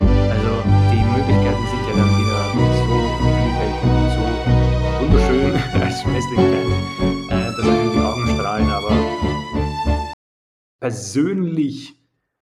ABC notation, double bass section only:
X:1
M:4/4
L:1/8
Q:1/4=95
K:F#phr
V:1 name="Double bass section" clef=bass
G,,,2 G,,,2 G,,,2 G,,,2 | B,,,2 B,,,2 B,,,2 B,,,2 | F,,, F,,, F,,, F,,, F,,, F,,, F,,, F,,, | D,, D,, D,, D,, D,, D,, D,, D,, |]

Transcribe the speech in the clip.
also die Möglichkeiten sind ja dann wieder so vielfältig und so wunderschön als Wrestling-Fans, äh, dass einem die Augen strahlen, aber persönlich